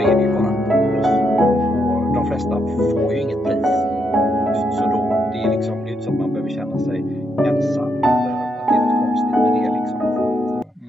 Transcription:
<<
  \new Staff \with { instrumentName = "Upright piano" } { \time 4/4 \key e \mixolydian \tempo 4 = 91 << { cis''4 e''8 fis''8 gis''4. r8 | \key a \major b'16 cis''8. e''16 fis''8. gis''8 e''8 fis''8 e''8 | cis''2 r4 d''4 | a''4 gis''4 fis''4 dis''16 dis''8. | } \\ { fis'4 a'8 a'8 b'4. r8 | <e' gis'>16 <e' gis'>4 cis''8. <cis'' e''>2 | fis'2 r4 fis'4 | <dis'' fis''>4 dis''4 <a' dis''>4~ <a' dis''>16 <fis' a'>8. | } >> }
  \new Staff \with { instrumentName = "Upright piano" } { \clef bass \time 4/4 \key e \mixolydian cis,8 a,8 cis8 a8 <e,, e,>8 b,8 d8 gis8 | \key a \major a,4 <gis a cis'>4 <gis a cis'>4 <gis a cis'>4 | a,4 <d fis cis'>4 <d fis cis'>4 <cis d fis>4 | b,4 <a b dis'>4 <a b dis'>4 <a b dis'>4 | }
>>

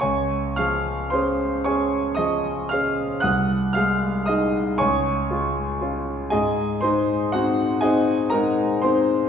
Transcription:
\new Staff \with { instrumentName = "Grand piano" } { \time 6/8 \key des \major \tempo 4. = 39 << { <des'' aes'' des'''>8 <f'' f'''>8 <c'' c'''>8 <des'' aes'' des'''>8 <ees'' ees'''>8 <f'' f'''>8 | <ges'' ees''' ges'''>8 <f'' f'''>8 <ees'' ees'''>8 <des'' aes'' des'''>4. | <aes' ees'' aes''>8 <c'' c'''>8 <ges' ges''>8 <aes' ees'' aes''>8 <bes' bes''>8 <c'' c'''>8 | } \\ { des,8 <f aes'>8 <des' aes'>8 <des' aes'>8 <f aes'>8 <des' aes'>8 | c,8 <aes aes'>8 <ees' aes'>8 des,8 <aes f'>8 <des' f'>8 | aes,8 <aes ees'>8 <c' ees'>8 <c' ees'>8 <aes ees'>8 <c' ees'>8 | } >> }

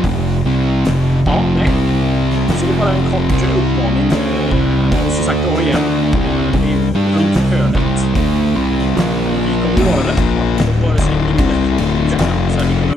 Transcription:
<<
  \new Staff \with { instrumentName = "Distorted electric guitar" } { \clef bass \time 4/4 \key d \minor \tempo 4 = 74 <f, c>8 <c g c'>8 <f, c>8 <f, c f>8 <c g c'>4 <f, c f>4 | <c g c'>4 <d a d'>8 <c g c'>8 <d a d'>4 <d a d'>8 <c g c'>8 | <c g>8 <g d' g'>8 <c g>8 <c g c'>8 <d a d'>8 <c g c'>8 <bes, f bes>4 | r1 | }
  \new Staff \with { instrumentName = "Distorted electric guitar" } { \clef bass \time 4/4 \key d \minor <f, c>8 <c g c'>8 <f, c>8 <f, c f>8 <c g c'>4 <f, c f>4 | <c g c'>4 <d a d'>8 <c g c'>8 <d a d'>4 <d a d'>8 <c g c'>8 | <c g>8 <g d' g'>8 <c g>8 <c g c'>8 <d a d'>8 <c g c'>8 <bes, f bes>4 | <d, a, d>8 <bes, f bes>8 <d, a,>8 <d, a, d>8 <c g c'>8 <d, a, d>8 <f, c f>4 | }
  \new Staff \with { instrumentName = "Fingered electric bass" } { \clef bass \time 4/4 \key d \minor f,,8 c,8 f,,8 f,,8 c,4 f,,4 | c,4 d,8 c,8 d,4 d,8 c,8 | c,8 g,8 c,8 c,8 d,8 c,8 bes,,4 | d,,8 bes,,8 d,,8 d,,8 c,8 d,,8 f,,4 | }
  \new DrumStaff \with { instrumentName = "Drums" } \drummode { \time 4/4 <hho bd>4 <hho sn>8 bd8 <hho bd>8. sn16 <hho sn>4 | <cymc bd>4 <hho sn>8 bd8 <hho bd>8. sn16 <hho sn>8 bd8 | <hho bd>8. sn16 <hho sn>8 bd8 <hho bd>8. sn16 <hho sn>4 | <cymc bd>8 <bd cymr>8 <cymr sn>8 <bd cymr>8 <bd cymr>8 cymr8 <cymr sn>8 cymr8 | }
>>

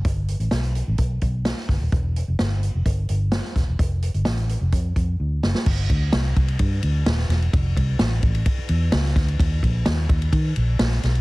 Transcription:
<<
  \new Staff \with { instrumentName = "Fingered electric bass" } { \clef bass \time 4/4 \key g \mixolydian \tempo 4 = 128 g,,8. a,,16 b,,8. a,,16 b,,8 b,,8. r16 g,,16 ees,,16 | e,,8. f,,16 g,,8. f,,16 g,,8 g,,8. r16 e,,16 e,,16 | f,,8. g,,16 a,,8. f,,16 f,8 f,8 d,8 fis,,16 r16 | g,,8 d,8 c,8 c,8 g,8 d,8 ees,,8 e,,8 |
f,,8 c,8 a,,8 a,,8 r8 e,8 cis,8 d,8 | ees,8 bes,,8 ees,8 ees,8 ees8 bes,,8 bes,,8 b,,8 | }
  \new DrumStaff \with { instrumentName = "Drums" } \drummode { \time 4/4 <hh bd>8 hh16 hh16 <hh sn>16 hh16 hh8 <hh bd>8 <hh bd>8 <hh sn>16 sn16 <hho bd sn>8 | <hh bd>8 hh8 <hh sn>8 hh8 <hh bd>8 hh8 <hh sn>16 sn16 <hh bd sn>8 | <hh bd>8 hh16 hh16 <hh sn>16 hh16 hh8 <hh bd>8 <hh bd>8 r8 sn16 sn16 | <cymc bd>8 <bd cymr>8 <cymr sn>8 <bd cymr>16 cymr16 <bd cymr>8 cymr8 <cymr sn>16 sn16 <cymr sn>16 cymr16 |
<bd cymr>8 <bd cymr>8 <cymr sn>8 <bd cymr>16 cymr16 <bd cymr>8 cymr8 <cymr sn>16 sn16 <bd cymr sn>16 cymr16 | <bd cymr>8 <bd cymr>8 <cymr sn>8 <bd cymr>16 cymr16 <bd cymr>8 cymr8 <cymr sn>16 sn16 <cymr sn>16 cymr16 | }
>>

